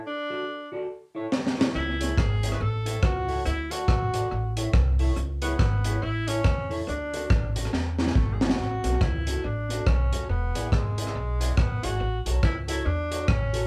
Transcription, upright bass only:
X:1
M:4/4
L:1/8
Q:"Swing" 1/4=140
K:A
V:1 name="Upright bass" clef=bass
z8 | C,,2 G,,,2 A,,,2 C,,2 | D,,2 A,,,2 A,,,2 =C,,2 | C,,2 G,,,2 A,,,2 E,,2 |
D,,2 A,,,2 E,,2 G,,,2 | A,,, B,,, C,,2 A,,,2 B,,, ^D,,, | E,,, A,,, G,,,2 B,,,2 A,,, G,,, | A,,, B,,, C,,2 E,,2 A,,,2 |]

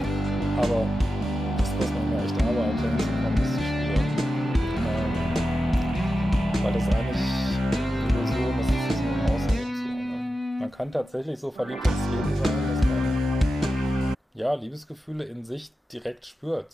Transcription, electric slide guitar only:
X:1
M:4/4
L:1/8
Q:"Swing" 1/4=102
K:G
V:1 name="Electric slide guitar"
D2 z6 | _B,2 C C D D2 E | B,4 G,3 z | G,2 C2 C D ^C2 |
B,4 z4 | z8 |]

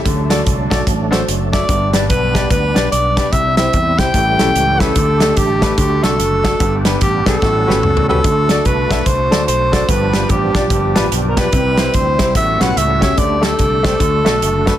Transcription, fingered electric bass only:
X:1
M:4/4
L:1/8
Q:"Swing" 1/4=146
K:G
V:1 name="Fingered electric bass" clef=bass
D,,2 C,, B,,, A,,,2 F,,,2 | G,,,2 B,,,2 D,, B,,, B,,,2 | C,,2 E,, C,, A,,, B,,, ^C,,2 | D,,2 A,,,2 D,, C,, F,,,2 |
G,,,2 A,,, B,,, A,,, G,,, ^C,,2 | D,,2 C,, B,,, C,, D,, B,,,2 | G,,,2 A,,, B,,, G,,, A,,, B,,,2 | C,,2 D,, C,, A,,, B,,, ^C,,2 |
D,,2 C,,2 D,, B,,, F,,,2 |]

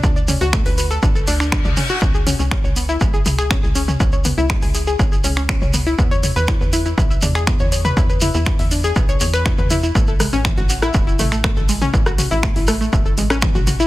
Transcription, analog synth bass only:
X:1
M:4/4
L:1/16
Q:1/4=121
K:C#phr
V:1 name="Analog synth bass" clef=bass
D,,3 D,,2 D,,3 A,,,2 D,,3 D,, z2 | C,,3 C,,2 C,,3 G,,,2 C,,3 C,,3 | C,,3 C,,2 C,,3 G,,,2 C,,3 C,,3 | E,,3 E,,2 E,,3 B,,,2 E,,3 E,,3 |
E,,3 E,,2 E,,3 B,,,2 E,,3 E,,3 | A,,,3 A,,,2 A,,,3 E,,,2 A,,,3 A,,,3 | A,,,3 A,,,2 A,,,3 E,,,2 A,,,3 A,,,3 |]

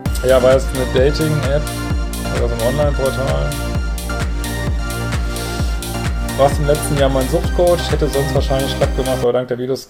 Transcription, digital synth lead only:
X:1
M:4/4
L:1/16
Q:1/4=130
K:Bb
V:1 name="Digital synth lead"
f' z2 f'3 b'3 f'3 f'4 | f' z2 f'3 b'3 f'3 f'4 | f' z2 f'3 b'3 f'3 f'4 | f' z2 f'3 b'3 f' f'3 b' z2 |
g' z2 g'3 b'3 g'3 g'4 |]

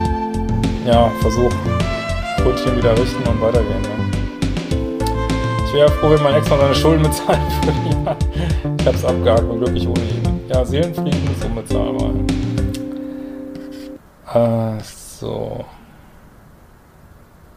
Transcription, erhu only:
X:1
M:4/4
L:1/16
Q:1/4=103
K:Flyd
V:1 name="Erhu"
a z4 z c4- c d e3 f | d3 B3 c2 B6 z2 | z2 A c c4 d3 c d4 | A8 z8 |
z16 | z16 |]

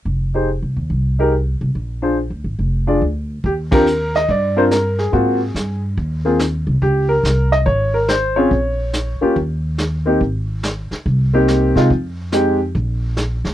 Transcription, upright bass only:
X:1
M:4/4
L:1/8
Q:"Swing" 1/4=142
K:Eb
V:1 name="Upright bass" clef=bass
F,,,2- (3F,,, C,, E,, C,,3 C,, | B,,,2- (3B,,, D,, A,,, F,,,2 D,,2 | E,,4 G,,4 | A,,2 G,,2 E,,3 C,, |
_D,,2 C,,2 A,,,4 | B,,,3 z E,,4 | A,,,3 z C,,3 C, | F,,4 B,,,3 D,, |]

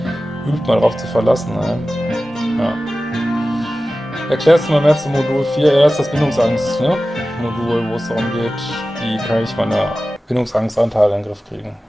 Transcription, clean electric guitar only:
X:1
M:4/4
L:1/8
Q:1/4=118
K:Cdor
V:1 name="Clean electric guitar"
[F,,C,F,A,CF]3 [F,,C,F,A,CF]4- [F,,C,F,A,CF] | [B,,D,B,DF] [B,DF] [D,B,DF] [B,DF] [B,,D,B,DF] [B,DF] [D,B,DF] [C,E,G,CG] | [C,E,G,CG] [G,CG] [E,G,CG] [G,CG] [C,E,G,CG] [G,CG] [E,G,CG]2 | [F,,C,F,A,CF] [F,A,CF] [F,A,CF] [F,A,CF] [F,,C,F,A,CF] [F,A,CF] [F,A,CF]2 |
[C,E,G,CG] [G,CG] [E,G,CG] [G,CG] [C,E,G,CG] [G,CG] [E,G,CG]2 |]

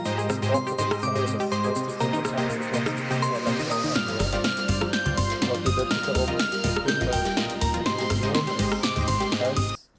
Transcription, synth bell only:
X:1
M:4/4
L:1/8
Q:1/4=123
K:Gphr
V:1 name="Synth bell"
b z c' c' d'2 c'2 | b4- b c'2 e' | f'2 f'2 g' c'2 e' | f'2 f'2 g' g2 b |
c'2 c'2 d' c'2 e' |]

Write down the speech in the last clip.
das braucht wirklich Zeit. Das häuft sich so von Tag zu Tag so super langsam an, so. Aber es geht letztlich darum zu finden, dass es eine Illusion ist, dass du kein,